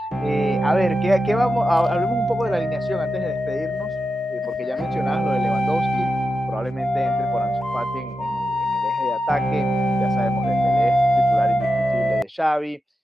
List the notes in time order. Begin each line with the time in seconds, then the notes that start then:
Already playing: A5
0.11 C2 G5
1.28 C4 F5
2.45 A#4 D#5
4.78 C2 G5
5.93 C4
6.78 F5
7.05 A#4 D5
7.62 C6
8.19 A#5
9.29 C2 G5
10.43 C4 F5
11.60 C5 D5 E5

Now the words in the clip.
Eh, a ver, ¿qué, qué vamos? hablemos un poco de la alineación antes de despedirnos, eh, porque ya mencionabas lo de Lewandowski, probablemente entre por Ansu Fati en, el, eje de ataque. Ya sabemos, Dembélé es titular indiscutible de Xavi.